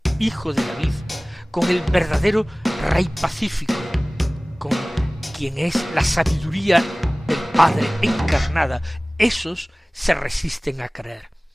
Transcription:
\new DrumStaff \with { instrumentName = "Drums" } \drummode { \time 4/4 \tempo 4 = 116 <hh bd>4 <hh sn>8 bd8 hh4 <hh sn>8 bd8 | <hh bd>4 <hh sn>8 bd8 hh4 <hh sn>8 bd8 | <hh bd>4 <hh sn>8 bd8 hh4 <hh sn>8 bd8 | <hh bd>4 <hh sn>8 bd8 sn8 sn16 toml16 sn8 sn16 tomfh16 |
<cymc bd>4 r4 r4 r4 | }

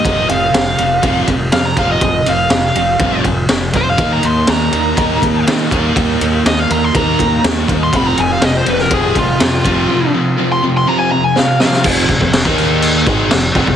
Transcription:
<<
  \new Staff \with { instrumentName = "Lead electric guitar" } { \time 4/4 \key f \minor \tempo 4 = 122 ees''8 f''2 r8 f''16 bes''16 f''16 ees''16~ | ees''8 f''2 r4 c''16 f''16~ | f''16 bes''16 c'''8 bes''2 r4 | r4 ees''16 f''16 bes''16 c'''16 bes''4 r8. c'''16 |
b''16 bes''16 aes''16 f''16 ees''16 c''16 b'16 bes'16 aes'8 f'4.~ | f'8 r8. c'''16 r16 c'''16 bes''16 aes''16 bes''16 aes''16 f''8 f''8 | r1 | }
  \new Staff \with { instrumentName = "Overdriven electric guitar" } { \clef bass \time 4/4 \key f \minor r1 | r1 | <ees bes ees'>4 <ees bes ees'>8 <ees bes ees'>8 <ees bes ees'>4 <ees bes ees'>8 <ees bes ees'>8 | <ees bes ees'>4 <ees bes ees'>8 <ees bes ees'>8 <ees bes ees'>4 <ees bes ees'>8 <ees bes ees'>8 |
<f, c f>4 <f, c f>8 <f, c f>8 <f, c f>4 <f, c f>8 <f, c f>8 | <f, c f>4 <f, c f>8 <f, c f>8 <f, c f>4 <f, c f>8 <f, c f>8 | <f, c f>8 <f, c>16 <f, c>8 <ees bes ees'>4~ <ees bes ees'>16 <aes, ees aes>8 <f, c>8 <f, c>16 <f, c>16 | }
  \new Staff \with { instrumentName = "Distorted electric guitar" } { \clef bass \time 4/4 \key f \minor <f, c f>8 <f, c>8 <f, c>8 <f, c>8 <f, c f>8 <f, c>8 <f, c>8 <f, c f>8 | <f, c>8 <f, c>8 <f, c>8 <f, c>8 <f, c f>8 <f, c>8 <f, c>8 <f, c>8 | <ees bes ees'>8 <ees bes>8 <ees bes>8 <ees bes>8 <ees bes ees'>8 <ees bes>8 <ees bes>8 <ees bes ees'>8 | <ees bes>8 <ees bes>8 <ees bes>8 <ees bes>8 <ees bes ees'>8 <ees bes>8 <ees bes>8 <ees bes>8 |
<f, c f>8 <f, c>8 <f, c>8 <f, c>8 <f, c f>8 <f, c>8 <f, c>8 <f, c f>8 | <f, c>8 <f, c>8 <f, c>8 <f, c>8 <f, c f>8 <f, c>8 <f, c>8 <f, c>8 | <f, c f>8 <f, c>16 <f, c>8 <ees bes ees'>4~ <ees bes ees'>16 <aes, ees aes>8 <f, c>8 <f, c>16 <f, c>16 | }
  \new Staff \with { instrumentName = "Overdriven electric guitar" } { \clef bass \time 4/4 \key f \minor <f, c f>8 <f, c>8 <f, c>8 <f, c>8 <f, c f>8 <f, c>8 <f, c>8 <f, c f>8 | <f, c>8 <f, c>8 <f, c>8 <f, c>8 <f, c f>8 <f, c>8 <f, c>8 <f, c>8 | <ees bes ees'>8 <ees bes>8 <ees bes>8 <ees bes>8 <ees bes ees'>8 <ees bes>8 <ees bes>8 <ees bes ees'>8 | <ees bes>8 <ees bes>8 <ees bes>8 <ees bes>8 <ees bes ees'>8 <ees bes>8 <ees bes>8 <ees bes>8 |
<f, c f>8 <f, c>8 <f, c>8 <f, c>8 <f, c f>8 <f, c>8 <f, c>8 <f, c f>8 | <f, c>8 <f, c>8 <f, c>8 <f, c>8 <f, c f>8 <f, c>8 <f, c>8 <f, c>8 | <f, c f>8 <f, c>16 <f, c>8 <ees bes ees'>4~ <ees bes ees'>16 <aes, ees aes>8 <f, c>8 <f, c>16 <f, c>16 | }
  \new Staff \with { instrumentName = "Fingered electric bass" } { \clef bass \time 4/4 \key f \minor f,,8 f,,8 f,,8 f,,8 f,,8 f,,8 f,8 f,,8 | f,,8 f,,8 f,,8 f,,8 f,,8 f,,8 f,,8 f,,8 | ees,8 ees,8 ees,8 ees,8 ees,8 ees,8 ees8 ees,8 | ees,8 ees,8 ees,8 ees,8 ees,8 ees,8 ees,8 ees,8 |
f,,8 f,,8 f,,8 f,,8 f,,8 f,,8 f,8 f,,8 | r1 | f,,8 f,,16 f,,8 ees,4~ ees,16 aes,,8 f,,8 f,,16 f,,16 | }
  \new DrumStaff \with { instrumentName = "Drums" } \drummode { \time 4/4 <bd cymr>8 cymr8 <cymr sn>8 cymr8 <bd cymr>8 <bd cymr>8 <cymr sn>8 <bd cymr>8 | <bd cymr>8 cymr8 <cymr sn>8 cymr8 <bd cymr>8 <bd cymr>8 <cymr sn>8 <bd cymr>8 | <bd cymr>8 cymr8 <cymr sn>8 cymr8 <bd cymr>8 <bd cymr>8 <cymr sn>8 <bd cymr>8 | <bd cymr>8 cymr8 <cymr sn>8 cymr8 <bd cymr>8 <bd cymr>8 <cymr sn>8 <bd cymr>8 |
<bd cymr>8 cymr8 <cymr sn>8 cymr16 sn16 <bd cymr>8 <bd cymr>8 <cymr sn>8 <bd cymr>8 | r4 r4 r4 sn8 sn16 sn16 | <cymc bd>8 <cymc bd>16 bd16 <cymc sn>16 bd16 cymc8 cymc8 <cymc bd>8 <cymc sn>8 <cymc bd>16 bd16 | }
>>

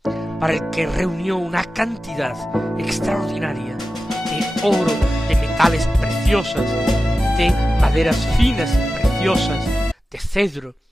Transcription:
<<
  \new Staff \with { instrumentName = "Violin section" } { \time 4/4 \key a \major \tempo 4 = 97 r1 | r2 r8 fis''4 e''8~ | e''8 e''4 e''8 e''8 e''4 g''8~ | g''8 fis''8 e''16 fis''8. e''8 fis''4 e''8 | }
  \new Staff \with { instrumentName = "Grand piano" } { \time 4/4 \key a \major << { r2. r16 <e'' a''>16 <fis'' b''>16 <e'' a''>16~ | <e'' a''>16 r2. r8. | r1 | r1 | } \\ { <a cis' e' cis''>8 r16 <a cis' e' b'>4. r4. r16 | <a d' fis' b'>8 r16 <a d' fis' cis'' d''>4. r4 r16 <a d' fis' b'>8 | <a cis' e' cis''>4. r4 <a cis' e' fis'>8 <a cis' e' cis''>8. r16 | <a cis' e' b'>4. r4 <a cis' e' cis''>8 <a cis' e' cis''>8. r16 | } >> }
  \new Staff \with { instrumentName = "Grand piano" } { \clef bass \time 4/4 \key a \major <a,, a,>1 | <a,, a,>1 | a,4. r2 r8 | a,4. r2 r8 | }
  \new Staff \with { instrumentName = "Steel-string acoustic guitar" } { \time 4/4 \key a \major r1 | r1 | cis'16 r8 e'16 r16 e'16 r16 cis'8 r16 b16 r4 r16 | cis'16 r8 e'16 r16 e'16 r16 cis'8 r16 b16 r16 cis'16 r16 e'16 r16 | }
  \new Staff \with { instrumentName = "String section" } { \clef bass \time 4/4 \key a \major r1 | r1 | <cis e a e'>1~ | <cis e a e'>1 | }
  \new Staff \with { instrumentName = "Upright bass" } { \clef bass \time 4/4 \key a \major r1 | r1 | a,,4 a,,8 a,8. r16 a,,8 a,,8 g,,8 | a,,4 a,,8 a,8. r16 a,,8 a,,8 fis,,8 | }
  \new DrumStaff \with { instrumentName = "Drums" } \drummode { \time 4/4 r4 r4 r4 r4 | r4 r4 sn16 sn16 sn16 sn16 sn16 sn16 sn16 sn16 | <cymc bd>8 <hh bd>8 <hh sn>8 <hh bd>16 sn16 <hh bd>8 hh8 <hh sn>8 hho8 | <hh bd>8 <hh bd>8 <hh sn>8 <hh bd>16 sn16 <hh bd>8 <hh bd>8 <hh sn>8 hho8 | }
>>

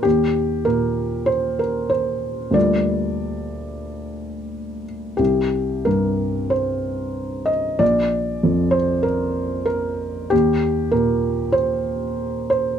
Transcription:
<<
  \new Staff \with { instrumentName = "Felt piano" } { \time 4/4 \key ees \major \tempo 4 = 94 g'4 bes'4 c''8 bes'8 c''4 | d''2.~ d''8 r8 | g'4 bes'4 c''4. ees''8 | d''4. c''8 bes'4 bes'4 |
g'4 bes'4 c''4. c''8 | }
  \new Staff \with { instrumentName = "Felt piano" } { \clef bass \time 4/4 \key ees \major ees,4 bes,2. | <d, g bes f'>1 | c,4 g,2. | bes,,4 f,2. |
ees,4 bes,2. | }
>>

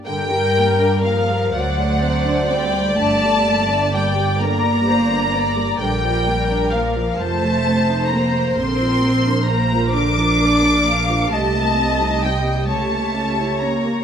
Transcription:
<<
  \new Staff \with { instrumentName = "Violin section" } { \time 6/8 \key g \minor \tempo 4. = 43 g''4 f''8 fis''4 g''8 | a''4 g''8 bes''4. | g''4 f''8 a''4 bes''8 | c'''4 bes''8 d'''4. |
a''4 g''8 a''4 ais''8 | }
  \new Staff \with { instrumentName = "Violin section" } { \time 6/8 \key g \minor bes'4. d''4.~ | d''4. bes'8 c''8 d''8 | bes'4. c''4.~ | c''4. bes'8 d''8 f''8 |
ees''4. cis''4. | }
  \new Staff \with { instrumentName = "Viola section" } { \time 6/8 \key g \minor << { bes'4. c''4. | d''2.~ | d''4. c''4. | bes'2. |
g'2. | } \\ { d16 g16 bes16 d'16 bes16 g16 fis16 a16 c'16 d'16 c'16 a16 | d16 g16 bes16 d'16 bes16 g16 d16 g16 bes16 d'16 bes16 g16 | d16 f16 bes16 d'16 bes16 f16 f16 a16 c'16 ees'16 c'16 a16 | d16 f16 bes16 d'16 bes16 f16 d16 f16 bes16 d'16 bes16 f16 |
g16 bes16 c'16 ees'16 c'16 bes16 g16 ais16 cis'16 e'16 cis'16 ais16 | } >> }
  \new Staff \with { instrumentName = "Cello section" } { \time 6/8 \key g \minor g4 f8 fis4 g8 | a4 g8 bes4. | g4 f8 a4 bes8 | c'4 bes8 d'4. |
a4 g8 a4 ais8 | }
  \new Staff \with { instrumentName = "Double bass section" } { \clef bass \time 6/8 \key g \minor g,4. d,4. | g,,2. | bes,,4. f,,4. | bes,,2. |
c,4. cis,4. | }
>>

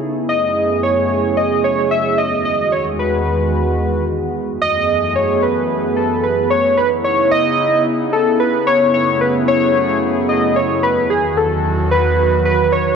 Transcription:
<<
  \new Staff \with { instrumentName = "Synth keys" } { \time 4/4 \key fis \dorian \tempo 4 = 111 r8 dis''4 cis''4 dis''8 cis''8 e''8 | dis''8 dis''8 cis''8 b'2 r8 | r8 dis''4 cis''8 b'4 a'8 b'8 | cis''8 b'8 cis''8 dis''4 r8 a'8 b'8 |
cis''8 cis''8 b'8 cis''4 r8 dis''8 cis''8 | b'8 gis'8 a'4 b'4 b'8 cis''8 | }
  \new Staff \with { instrumentName = "Ambient pad" } { \time 4/4 \key fis \dorian << { <fis, cis a e' gis'>1 | <e, gis fis'>1 | <fis, e b gis'>1 | <cis dis' e'>1 |
<fis, a e' gis'>1 | <e, fis fis'>1 | } \\ { b1 | dis1 | a1 | b1~ |
b1 | dis1 | } >> }
>>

